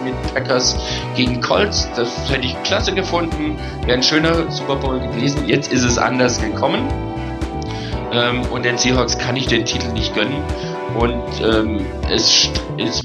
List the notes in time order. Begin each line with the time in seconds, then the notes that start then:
Already playing: G3 A3 B3 D#4 F#4 G4 A4 F#5
0.00 D#4 G4
0.11 B1 A3 D#4 G4
0.24 muted clean electric guitar stroke, muted picked electric bass stroke, kick, snare, clap, closed hi-hat
0.26 clap
0.38 B2, muted clean electric guitar stroke
0.48 G3 A3 B3 D#4 F#4 G4 A4, open hi-hat
0.63 B1 A3 D#4 G4
0.75 D#4 D#5, kick, closed hi-hat
0.89 B1, muted clean electric guitar stroke
1.00 B2 A3 D#4 G4, open hi-hat
1.14 muted clean electric guitar stroke
1.26 B2, muted clean electric guitar stroke, kick, snare, clap
1.40 muted clean electric guitar stroke
1.51 E2 G3 B3 D4 E4 F#4 G4 E5, open hi-hat
1.65 muted clean electric guitar stroke
1.77 G3 D4 F#4, kick, closed hi-hat
1.91 B3 D4 E4 F#4 G4, muted clean electric guitar stroke, snare
2.03 G3 D4 F#4, open hi-hat
2.17 D2 G3 D4 F#4
2.29 muted clean electric guitar stroke, muted picked electric bass stroke, kick, snare, clap
2.31 clap
2.42 E2, muted clean electric guitar stroke
2.53 G3 B3 D4 E4 F#4, open hi-hat
2.62 G4
2.67 G2 G3 D4 F#4
2.79 G1 G4 G5, kick, closed hi-hat
2.94 muted clean electric guitar stroke
3.04 A1 G3 D4 F#4, open hi-hat
3.19 muted clean electric guitar stroke
3.31 muted clean electric guitar stroke, kick, snare, clap, closed hi-hat
3.46 B1, muted clean electric guitar stroke
3.57 C2 G3 D4 F#4, open hi-hat
3.72 C#2, muted clean electric guitar stroke
3.82 D2 F#3 C4 D4 E4 F#4 A4 C5 F#5, kick, closed hi-hat
3.96 F#3 C4 D4 E4 F#4, muted clean electric guitar stroke, snare
4.09 E4 F#4 C5, open hi-hat
4.23 D2 E4 F#4 C5
4.33 muted picked electric bass stroke, kick, snare, clap, closed hi-hat
4.47 D3, muted clean electric guitar stroke
4.58 F#3 C4 D4 E4 F#4 A4 C5, open hi-hat
4.73 D2 E4 F#4 C5
4.85 E4 E5, kick, closed hi-hat
5.00 D2, muted clean electric guitar stroke
5.11 D3 E4 F#4 C5, open hi-hat
5.25 muted clean electric guitar stroke
5.37 muted clean electric guitar stroke, kick, snare, clap, closed hi-hat
5.50 D3, muted clean electric guitar stroke
5.62 E4 F#4 C5, open hi-hat
5.76 F#1, muted clean electric guitar stroke
5.87 G1 D3 G3 A3 B3 D4 E4 G4 A4 B4 G5, kick, closed hi-hat
6.01 G3 A#3 D4 E4 A4, muted clean electric guitar stroke, snare
6.07 B3
6.13 E4 A4 B4, open hi-hat
6.27 G1 E4 A4 B4
6.39 muted clean electric guitar stroke, muted picked electric bass stroke, kick, snare, clap
6.41 clap
6.53 G2, muted clean electric guitar stroke
6.64 G3 B3 D4 E4 A4 B4, open hi-hat
6.78 G1 E4 A4 B4
6.90 A1, kick, closed hi-hat
7.04 muted clean electric guitar stroke
7.16 B1 E4 A4 B4, open hi-hat
7.29 muted clean electric guitar stroke
7.42 muted clean electric guitar stroke, kick, snare, clap
7.55 D2, muted clean electric guitar stroke
7.66 A1 E4 A4 B4, open hi-hat
7.80 A#1, muted clean electric guitar stroke
7.91 B1 B2 G3 A3 B3 D#4 F#4 A4 F#5, kick, closed hi-hat
7.95 D#4 G4
8.04 G3 B3 D#4 F#4 A4, muted clean electric guitar stroke
8.19 A3 D#4 G4, open hi-hat
8.32 B1 A3 D#4 G4
8.44 muted picked electric bass stroke, muted clean electric guitar stroke, kick, snare, clap, closed hi-hat
8.45 clap
8.58 B2, muted clean electric guitar stroke
8.68 G3 A3 B3 D#4 F#4 B4, open hi-hat
8.73 D#4 G4
8.84 B1 A3 D#4 G4
8.95 kick, closed hi-hat
9.09 B1, muted clean electric guitar stroke
9.20 B2 A3 D#4 E4 G4 E5, open hi-hat
9.35 muted clean electric guitar stroke
9.47 B2, muted clean electric guitar stroke, kick, snare, clap, closed hi-hat
9.60 muted clean electric guitar stroke
9.71 E2 E3 G3 D4 E4 F#4 B4 D5, open hi-hat
9.87 muted clean electric guitar stroke
9.97 G3 D4 F#4, kick, closed hi-hat
10.11 G3 D4 E4 F#4 B4, muted clean electric guitar stroke, snare
10.24 G3 D4 F#4, open hi-hat
10.37 E2 G3 D4 F#4
10.49 muted clean electric guitar stroke, muted picked electric bass stroke, kick, snare, clap
10.51 clap
10.63 E3, muted clean electric guitar stroke
10.73 G3 D4 E4 F#4 B4, open hi-hat
10.77 D4 F#4
10.89 B2 G3 D4 F#4
11.00 B1, kick, closed hi-hat
11.15 muted clean electric guitar stroke
11.26 D2 G3 D4 F#4, open hi-hat
11.40 muted clean electric guitar stroke
11.52 muted clean electric guitar stroke, kick, snare, clap, closed hi-hat
11.66 E2, muted clean electric guitar stroke
11.78 C2 G3 D4 F#4, open hi-hat
11.91 C#2, muted clean electric guitar stroke
12.02 D2 D3 E3 A3 C4 D4 E4 F#4 C5, kick, closed hi-hat
12.17 A3 D4 E4 F#4 B4, muted clean electric guitar stroke, snare
12.24 E4 C5
12.29 F#4 C5, open hi-hat
12.42 D2 E4 F#4 C5
12.55 muted clean electric guitar stroke, muted picked electric bass stroke, kick, snare, clap, closed hi-hat
12.57 clap
12.68 D3, muted clean electric guitar stroke
12.79 A3 D4 E4 F#4 C5, open hi-hat
12.93 D2 E4 F#4 C5